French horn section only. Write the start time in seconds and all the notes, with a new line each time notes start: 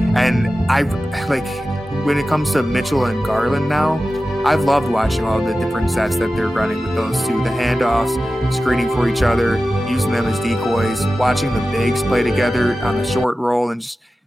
Already playing: A3
0.85 B4
1.91 G4
2.17 A4
2.42 G4
2.94 B4
3.23 A4
3.47 B4
4.00 G4
4.27 G4
5.03 A4
5.29 C5
5.55 F4
5.80 G4
6.05 A4
6.60 A4
7.15 G4
7.39 F4
7.65 G4
8.17 A4
8.42 G4
9.71 B4
9.98 A4
10.25 G4
10.48 B4
10.75 G4
11.01 A4
11.28 B4
11.79 G4
12.04 A4
12.29 B4
12.82 G4
13.07 B4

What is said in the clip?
And I like when it comes to Mitchell and Garland now, I've loved watching all the different sets that they're running with those two, the handoffs, screening for each other, using them as decoys, watching the bigs play together on the short roll, and just